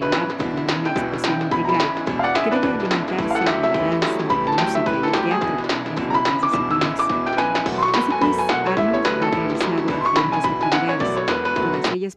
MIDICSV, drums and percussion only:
0, 0, Header, 1, 2, 480
1, 0, Start_track
1, 0, Tempo, 279070
1, 1649, Time_signature, 4, 2, 24, 8
1, 20554, End_track
2, 0, Start_track
2, 0, Title_t, "Drums"
2, 29, Note_on_c, 9, 38, 34
2, 201, Note_off_c, 9, 38, 0
2, 212, Note_on_c, 9, 38, 117
2, 212, Note_on_c, 9, 44, 94
2, 384, Note_off_c, 9, 38, 0
2, 384, Note_off_c, 9, 44, 0
2, 513, Note_on_c, 9, 38, 38
2, 685, Note_off_c, 9, 38, 0
2, 689, Note_on_c, 9, 36, 120
2, 694, Note_on_c, 9, 38, 36
2, 861, Note_off_c, 9, 36, 0
2, 866, Note_off_c, 9, 38, 0
2, 988, Note_on_c, 9, 38, 36
2, 1160, Note_off_c, 9, 38, 0
2, 1180, Note_on_c, 9, 38, 109
2, 1180, Note_on_c, 9, 44, 86
2, 1352, Note_off_c, 9, 38, 0
2, 1352, Note_off_c, 9, 44, 0
2, 1468, Note_on_c, 9, 38, 36
2, 1640, Note_off_c, 9, 38, 0
2, 1649, Note_on_c, 9, 36, 118
2, 1656, Note_on_c, 9, 38, 39
2, 1821, Note_off_c, 9, 36, 0
2, 1828, Note_off_c, 9, 38, 0
2, 1953, Note_on_c, 9, 38, 37
2, 2125, Note_off_c, 9, 38, 0
2, 2129, Note_on_c, 9, 38, 110
2, 2129, Note_on_c, 9, 44, 86
2, 2301, Note_off_c, 9, 38, 0
2, 2301, Note_off_c, 9, 44, 0
2, 2425, Note_on_c, 9, 38, 37
2, 2597, Note_off_c, 9, 38, 0
2, 2605, Note_on_c, 9, 36, 120
2, 2607, Note_on_c, 9, 38, 37
2, 2777, Note_off_c, 9, 36, 0
2, 2779, Note_off_c, 9, 38, 0
2, 2902, Note_on_c, 9, 38, 36
2, 3000, Note_off_c, 9, 38, 0
2, 3000, Note_on_c, 9, 38, 34
2, 3092, Note_off_c, 9, 38, 0
2, 3092, Note_on_c, 9, 38, 113
2, 3092, Note_on_c, 9, 44, 86
2, 3264, Note_off_c, 9, 38, 0
2, 3264, Note_off_c, 9, 44, 0
2, 3386, Note_on_c, 9, 38, 38
2, 3558, Note_off_c, 9, 38, 0
2, 3564, Note_on_c, 9, 38, 35
2, 3565, Note_on_c, 9, 36, 120
2, 3736, Note_off_c, 9, 38, 0
2, 3737, Note_off_c, 9, 36, 0
2, 3862, Note_on_c, 9, 38, 34
2, 4034, Note_off_c, 9, 38, 0
2, 4046, Note_on_c, 9, 38, 111
2, 4046, Note_on_c, 9, 44, 86
2, 4218, Note_off_c, 9, 38, 0
2, 4218, Note_off_c, 9, 44, 0
2, 4341, Note_on_c, 9, 38, 34
2, 4513, Note_off_c, 9, 38, 0
2, 4523, Note_on_c, 9, 36, 125
2, 4525, Note_on_c, 9, 38, 38
2, 4695, Note_off_c, 9, 36, 0
2, 4697, Note_off_c, 9, 38, 0
2, 4816, Note_on_c, 9, 38, 35
2, 4900, Note_off_c, 9, 38, 0
2, 4900, Note_on_c, 9, 38, 34
2, 5003, Note_off_c, 9, 38, 0
2, 5003, Note_on_c, 9, 38, 112
2, 5003, Note_on_c, 9, 44, 81
2, 5175, Note_off_c, 9, 38, 0
2, 5175, Note_off_c, 9, 44, 0
2, 5296, Note_on_c, 9, 38, 36
2, 5468, Note_off_c, 9, 38, 0
2, 5479, Note_on_c, 9, 38, 38
2, 5480, Note_on_c, 9, 36, 113
2, 5651, Note_off_c, 9, 38, 0
2, 5652, Note_off_c, 9, 36, 0
2, 5779, Note_on_c, 9, 38, 36
2, 5869, Note_off_c, 9, 38, 0
2, 5869, Note_on_c, 9, 38, 36
2, 5960, Note_off_c, 9, 38, 0
2, 5960, Note_on_c, 9, 38, 118
2, 5960, Note_on_c, 9, 44, 89
2, 6132, Note_off_c, 9, 38, 0
2, 6132, Note_off_c, 9, 44, 0
2, 6259, Note_on_c, 9, 38, 36
2, 6431, Note_off_c, 9, 38, 0
2, 6437, Note_on_c, 9, 38, 37
2, 6439, Note_on_c, 9, 36, 115
2, 6609, Note_off_c, 9, 38, 0
2, 6611, Note_off_c, 9, 36, 0
2, 6737, Note_on_c, 9, 38, 37
2, 6909, Note_off_c, 9, 38, 0
2, 6915, Note_on_c, 9, 38, 116
2, 6915, Note_on_c, 9, 44, 88
2, 7087, Note_off_c, 9, 38, 0
2, 7087, Note_off_c, 9, 44, 0
2, 7214, Note_on_c, 9, 38, 36
2, 7386, Note_off_c, 9, 38, 0
2, 7399, Note_on_c, 9, 38, 38
2, 7401, Note_on_c, 9, 36, 116
2, 7571, Note_off_c, 9, 38, 0
2, 7573, Note_off_c, 9, 36, 0
2, 7686, Note_on_c, 9, 38, 36
2, 7784, Note_off_c, 9, 38, 0
2, 7784, Note_on_c, 9, 38, 36
2, 7877, Note_off_c, 9, 38, 0
2, 7877, Note_on_c, 9, 38, 109
2, 7877, Note_on_c, 9, 44, 96
2, 8049, Note_off_c, 9, 38, 0
2, 8049, Note_off_c, 9, 44, 0
2, 8173, Note_on_c, 9, 38, 36
2, 8345, Note_off_c, 9, 38, 0
2, 8361, Note_on_c, 9, 38, 37
2, 8364, Note_on_c, 9, 36, 119
2, 8533, Note_off_c, 9, 38, 0
2, 8536, Note_off_c, 9, 36, 0
2, 8656, Note_on_c, 9, 38, 36
2, 8737, Note_off_c, 9, 38, 0
2, 8737, Note_on_c, 9, 38, 34
2, 8832, Note_off_c, 9, 38, 0
2, 8832, Note_on_c, 9, 38, 107
2, 8832, Note_on_c, 9, 44, 84
2, 9004, Note_off_c, 9, 38, 0
2, 9004, Note_off_c, 9, 44, 0
2, 9132, Note_on_c, 9, 38, 36
2, 9304, Note_off_c, 9, 38, 0
2, 9307, Note_on_c, 9, 38, 37
2, 9319, Note_on_c, 9, 36, 117
2, 9479, Note_off_c, 9, 38, 0
2, 9491, Note_off_c, 9, 36, 0
2, 9604, Note_on_c, 9, 38, 36
2, 9701, Note_off_c, 9, 38, 0
2, 9701, Note_on_c, 9, 38, 35
2, 9792, Note_off_c, 9, 38, 0
2, 9792, Note_on_c, 9, 38, 114
2, 9792, Note_on_c, 9, 44, 93
2, 9964, Note_off_c, 9, 38, 0
2, 9964, Note_off_c, 9, 44, 0
2, 10079, Note_on_c, 9, 38, 36
2, 10251, Note_off_c, 9, 38, 0
2, 10263, Note_on_c, 9, 38, 36
2, 10276, Note_on_c, 9, 36, 115
2, 10435, Note_off_c, 9, 38, 0
2, 10448, Note_off_c, 9, 36, 0
2, 10563, Note_on_c, 9, 38, 36
2, 10735, Note_off_c, 9, 38, 0
2, 10755, Note_on_c, 9, 38, 114
2, 10755, Note_on_c, 9, 44, 87
2, 10927, Note_off_c, 9, 38, 0
2, 10927, Note_off_c, 9, 44, 0
2, 11054, Note_on_c, 9, 38, 35
2, 11226, Note_off_c, 9, 38, 0
2, 11237, Note_on_c, 9, 38, 39
2, 11241, Note_on_c, 9, 36, 119
2, 11409, Note_off_c, 9, 38, 0
2, 11413, Note_off_c, 9, 36, 0
2, 11534, Note_on_c, 9, 38, 35
2, 11706, Note_off_c, 9, 38, 0
2, 11719, Note_on_c, 9, 38, 110
2, 11719, Note_on_c, 9, 44, 93
2, 11891, Note_off_c, 9, 38, 0
2, 11891, Note_off_c, 9, 44, 0
2, 12018, Note_on_c, 9, 38, 36
2, 12190, Note_off_c, 9, 38, 0
2, 12203, Note_on_c, 9, 38, 39
2, 12206, Note_on_c, 9, 36, 118
2, 12375, Note_off_c, 9, 38, 0
2, 12378, Note_off_c, 9, 36, 0
2, 12501, Note_on_c, 9, 38, 36
2, 12602, Note_off_c, 9, 38, 0
2, 12602, Note_on_c, 9, 38, 33
2, 12700, Note_off_c, 9, 38, 0
2, 12700, Note_on_c, 9, 38, 66
2, 12700, Note_on_c, 9, 44, 81
2, 12872, Note_off_c, 9, 38, 0
2, 12872, Note_off_c, 9, 44, 0
2, 12988, Note_on_c, 9, 38, 95
2, 13160, Note_off_c, 9, 38, 0
2, 13174, Note_on_c, 9, 36, 120
2, 13176, Note_on_c, 9, 38, 37
2, 13176, Note_on_c, 9, 55, 84
2, 13346, Note_off_c, 9, 36, 0
2, 13348, Note_off_c, 9, 38, 0
2, 13348, Note_off_c, 9, 55, 0
2, 13468, Note_on_c, 9, 38, 38
2, 13558, Note_off_c, 9, 38, 0
2, 13558, Note_on_c, 9, 38, 36
2, 13651, Note_off_c, 9, 38, 0
2, 13651, Note_on_c, 9, 38, 119
2, 13651, Note_on_c, 9, 44, 90
2, 13823, Note_off_c, 9, 38, 0
2, 13823, Note_off_c, 9, 44, 0
2, 13940, Note_on_c, 9, 38, 35
2, 14112, Note_off_c, 9, 38, 0
2, 14130, Note_on_c, 9, 36, 121
2, 14131, Note_on_c, 9, 38, 39
2, 14302, Note_off_c, 9, 36, 0
2, 14303, Note_off_c, 9, 38, 0
2, 14421, Note_on_c, 9, 38, 36
2, 14593, Note_off_c, 9, 38, 0
2, 14603, Note_on_c, 9, 38, 112
2, 14603, Note_on_c, 9, 44, 90
2, 14775, Note_off_c, 9, 38, 0
2, 14775, Note_off_c, 9, 44, 0
2, 14897, Note_on_c, 9, 38, 36
2, 15069, Note_off_c, 9, 38, 0
2, 15080, Note_on_c, 9, 38, 36
2, 15083, Note_on_c, 9, 36, 114
2, 15252, Note_off_c, 9, 38, 0
2, 15255, Note_off_c, 9, 36, 0
2, 15382, Note_on_c, 9, 38, 36
2, 15554, Note_off_c, 9, 38, 0
2, 15564, Note_on_c, 9, 38, 112
2, 15564, Note_on_c, 9, 44, 90
2, 15736, Note_off_c, 9, 38, 0
2, 15736, Note_off_c, 9, 44, 0
2, 15853, Note_on_c, 9, 38, 36
2, 16025, Note_off_c, 9, 38, 0
2, 16039, Note_on_c, 9, 38, 38
2, 16041, Note_on_c, 9, 36, 118
2, 16211, Note_off_c, 9, 38, 0
2, 16213, Note_off_c, 9, 36, 0
2, 16336, Note_on_c, 9, 38, 38
2, 16429, Note_off_c, 9, 38, 0
2, 16429, Note_on_c, 9, 38, 36
2, 16521, Note_off_c, 9, 38, 0
2, 16521, Note_on_c, 9, 38, 111
2, 16521, Note_on_c, 9, 44, 87
2, 16693, Note_off_c, 9, 38, 0
2, 16693, Note_off_c, 9, 44, 0
2, 16815, Note_on_c, 9, 38, 37
2, 16987, Note_off_c, 9, 38, 0
2, 16992, Note_on_c, 9, 38, 38
2, 16999, Note_on_c, 9, 36, 120
2, 17164, Note_off_c, 9, 38, 0
2, 17171, Note_off_c, 9, 36, 0
2, 17284, Note_on_c, 9, 38, 37
2, 17456, Note_off_c, 9, 38, 0
2, 17470, Note_on_c, 9, 38, 119
2, 17470, Note_on_c, 9, 44, 92
2, 17642, Note_off_c, 9, 38, 0
2, 17642, Note_off_c, 9, 44, 0
2, 17770, Note_on_c, 9, 38, 36
2, 17942, Note_off_c, 9, 38, 0
2, 17957, Note_on_c, 9, 38, 38
2, 17961, Note_on_c, 9, 36, 125
2, 18129, Note_off_c, 9, 38, 0
2, 18133, Note_off_c, 9, 36, 0
2, 18246, Note_on_c, 9, 38, 37
2, 18418, Note_off_c, 9, 38, 0
2, 18433, Note_on_c, 9, 38, 118
2, 18433, Note_on_c, 9, 44, 85
2, 18605, Note_off_c, 9, 38, 0
2, 18605, Note_off_c, 9, 44, 0
2, 18733, Note_on_c, 9, 38, 37
2, 18905, Note_off_c, 9, 38, 0
2, 18924, Note_on_c, 9, 36, 125
2, 18925, Note_on_c, 9, 38, 36
2, 19096, Note_off_c, 9, 36, 0
2, 19097, Note_off_c, 9, 38, 0
2, 19221, Note_on_c, 9, 38, 37
2, 19393, Note_off_c, 9, 38, 0
2, 19398, Note_on_c, 9, 38, 120
2, 19398, Note_on_c, 9, 44, 96
2, 19570, Note_off_c, 9, 38, 0
2, 19570, Note_off_c, 9, 44, 0
2, 19701, Note_on_c, 9, 38, 37
2, 19873, Note_off_c, 9, 38, 0
2, 19886, Note_on_c, 9, 36, 116
2, 19888, Note_on_c, 9, 38, 36
2, 20058, Note_off_c, 9, 36, 0
2, 20060, Note_off_c, 9, 38, 0
2, 20190, Note_on_c, 9, 38, 35
2, 20362, Note_off_c, 9, 38, 0
2, 20369, Note_on_c, 9, 38, 111
2, 20369, Note_on_c, 9, 44, 89
2, 20541, Note_off_c, 9, 38, 0
2, 20541, Note_off_c, 9, 44, 0
2, 20554, End_track
0, 0, End_of_file